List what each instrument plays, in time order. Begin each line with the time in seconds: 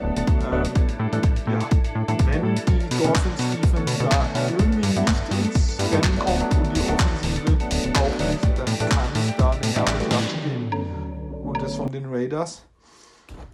Already playing: tine electric piano F#3 A3 B3 D4, clean electric guitar B3 D4 A4
0.04 analog synth bass D1
0.16 analog synth bass D1, clean electric guitar B3 D4 A4, closed hi-hat
0.27 analog synth bass D2, tine electric piano F#3 A3 B3 D4, clean electric guitar F#3 B3 D4 A4, kick, closed hi-hat
0.41 closed hi-hat
0.51 analog synth bass D1, clean electric guitar F#3 B3 D4 A4, tine electric piano F#3 A3 B3 D4
0.65 closed hi-hat
0.75 analog synth bass A1, clean electric guitar G3 D4 E4 A4, kick, closed hi-hat
0.89 analog synth bass A2, closed hi-hat
0.99 analog synth bass A2, clean electric guitar G3 D4 E4 A4
1.12 analog synth bass A2, tine electric piano E3 G3 A3 D4, clean electric guitar D4 E4 A4, closed hi-hat
1.23 analog synth bass A1, clean electric guitar G3 D4 E4 A4, kick, closed hi-hat
1.36 closed hi-hat
1.47 analog synth bass A2, clean electric guitar G3 D4 E4 A4
1.60 clean electric guitar D4 E4 A4, closed hi-hat
1.71 analog synth bass A1, kick, closed hi-hat
1.84 analog synth bass A2, clean electric guitar D4 E4 A4, closed hi-hat
1.95 analog synth bass A2
2.08 analog synth bass A2, tine electric piano E3 G3 A3 D4, clean electric guitar D4 E4 A4, closed hi-hat
2.19 analog synth bass A1, clean electric guitar G3 D4 E4 A4, kick, closed hi-hat
2.32 tine electric piano E3 G3 A3 F#4, closed hi-hat
2.43 analog synth bass A2, clean electric guitar G3 D4 E4 A4
2.57 closed hi-hat
2.67 analog synth bass B1, clean electric guitar F#3 C#4 D4 A4, kick, closed hi-hat
2.80 closed hi-hat
2.91 analog synth bass B2, clean electric guitar F#3 C#4 D4 A4, open hi-hat
3.04 analog synth bass B2, tine electric piano D3 A3 B3 C#4, clean electric guitar C#4 D4 A4, closed hi-hat
3.15 analog synth bass B1, clean electric guitar F#3 C#4 D4 A4, kick, clap, closed hi-hat
3.39 analog synth bass B2, clean electric guitar F#3 C#4 D4 A4, open hi-hat
3.52 clean electric guitar C#4 D4 A4, closed hi-hat
3.63 analog synth bass B1, kick, closed hi-hat
3.76 analog synth bass B2, tine electric piano D3 A3 B3 C#5, clean electric guitar C#4 D4 A4, closed hi-hat
3.87 analog synth bass B2, open hi-hat
4.00 analog synth bass B2, clean electric guitar C#4 D4 A4, closed hi-hat
4.11 analog synth bass B1, tine electric piano D3 A3 B3 C#4, clean electric guitar F#3 C#4 D4 A4, kick, clap, closed hi-hat
4.24 closed hi-hat
4.35 analog synth bass B2, tine electric piano D3 A3 B3 C#4, clean electric guitar F#3 C#4 D4 A4, open hi-hat
4.48 closed hi-hat
4.59 analog synth bass G1, clean electric guitar E3 B3 D4 A4, kick, closed hi-hat
4.72 analog synth bass G2, closed hi-hat
4.83 analog synth bass G2, clean electric guitar E3 B3 D4 A4, open hi-hat
4.96 analog synth bass G2, tine electric piano G3 A3 B3 E4, clean electric guitar B3 D4 A4, closed hi-hat
5.07 analog synth bass G1, clean electric guitar E3 B3 D4 A4, kick, clap, closed hi-hat
5.31 analog synth bass G2, clean electric guitar E3 B3 D4 A4, open hi-hat
5.44 clean electric guitar B3 D4 A4, closed hi-hat
5.55 analog synth bass G1, kick, closed hi-hat
5.68 analog synth bass G2, clean electric guitar B3 D4 A4, closed hi-hat
5.79 analog synth bass G2, tine electric piano G3 A3 B3 E4, open hi-hat
5.92 analog synth bass G2, clean electric guitar B3 D4 A4, closed hi-hat
6.03 analog synth bass G1, clean electric guitar E3 B3 D4 A4, kick, clap, closed hi-hat
6.16 tine electric piano F#3 A3 B3 D4, closed hi-hat
6.26 analog synth bass D1, clean electric guitar F#3 B3 D4 A4, open hi-hat
6.40 tine electric piano F#3 A3 B3 D4, closed hi-hat
6.50 analog synth bass D2, clean electric guitar F#3 B3 D4 A4, kick, closed hi-hat
6.65 closed hi-hat
6.74 analog synth bass D1, clean electric guitar F#3 B3 D4 A4, open hi-hat
6.88 analog synth bass D1, tine electric piano F#3 A3 B3 D4, clean electric guitar B3 D4 A4, closed hi-hat
6.99 analog synth bass D2, clean electric guitar F#3 B3 D4 A4, kick, clap, closed hi-hat
7.23 analog synth bass D1, clean electric guitar F#3 B3 D4 A4, open hi-hat
7.36 clean electric guitar B3 D4 A4, closed hi-hat
7.47 analog synth bass D2, kick, closed hi-hat
7.60 analog synth bass D1, tine electric piano F#3 A3 B3 D4, clean electric guitar B3 D4 A4, closed hi-hat
7.71 analog synth bass D1, open hi-hat
7.84 analog synth bass D1, clean electric guitar B3 D4 A4, closed hi-hat
7.95 analog synth bass D2, clean electric guitar F#3 B3 A4, tine electric piano F#3 A3 B3 D4, kick, clap, closed hi-hat
8.08 closed hi-hat
8.19 analog synth bass D1, clean electric guitar F#3 B3 D4 A4, tine electric piano F#3 A3 B3 D4, open hi-hat
8.32 closed hi-hat
8.43 analog synth bass A1, clean electric guitar E3 A3 D4 G4, kick, closed hi-hat
8.56 analog synth bass A2, closed hi-hat
8.67 analog synth bass A2, clean electric guitar E3 A3 D4 G4, open hi-hat
8.80 analog synth bass A2, tine electric piano E3 G3 A3 D4, clean electric guitar A3 D4 G4, closed hi-hat
8.91 analog synth bass A1, clean electric guitar E3 A3 D4 G4, kick, clap, closed hi-hat
9.04 closed hi-hat
9.15 analog synth bass A2, clean electric guitar E3 A3 D4 G4, open hi-hat
9.28 clean electric guitar A3 D4 G4, closed hi-hat
9.39 analog synth bass A1, kick, closed hi-hat
9.52 analog synth bass A2, clean electric guitar A3 D4 G4, closed hi-hat
9.63 analog synth bass A2, open hi-hat
9.76 analog synth bass A2, tine electric piano E3 G3 A3 D4, clean electric guitar A3 D4 G4, clap, closed hi-hat
9.87 analog synth bass A1, clean electric guitar E3 A3 D4 G4, clap, closed hi-hat
10.00 tine electric piano E3 G3 A3 F#4, closed hi-hat
10.11 analog synth bass A2, clean electric guitar E3 A3 D4 G4, snare, open hi-hat
10.24 closed hi-hat
10.34 string machine D3 B4 C#5 A5, clean electric guitar F#3 C#4 D4, sub drop
10.72 tine electric piano D3 A3 B3 C#4, high woodblock
11.30 clean electric guitar F#3 C#4 D4 A4
11.44 tine electric piano D3 A3 B3 C#5
11.55 high woodblock
11.79 tine electric piano D3 A3 B3 C#4, clean electric guitar F#3 C#4 D4 A4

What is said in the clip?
Ähm, ja, wenn die Dolphins Defense da irgendwie nicht ins Rennen kommt und die Offensive auch nicht, dann kann es da eine herbe Klatsche geben. Und das von den Raiders.